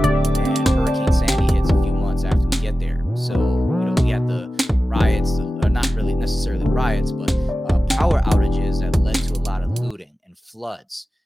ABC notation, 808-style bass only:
X:1
M:4/4
L:1/16
Q:1/4=145
K:Em
V:1 name="808-style bass" clef=bass
D,,,4 z2 D,,,2 z2 D,,,2 A,,, D,,, D,,,2 | E,,,6 E,,,6- E,,, B,,3 | B,,,3 F,3 B,,4 z3 B,,,3 | E,,,4 z2 E,,,8 B,,, E,,, |
D,,,4 z2 D,,,2 z2 D,,,2 A,,, D,,, D,,,2 | E,,,6 E,,,6- E,,, B,,3 |]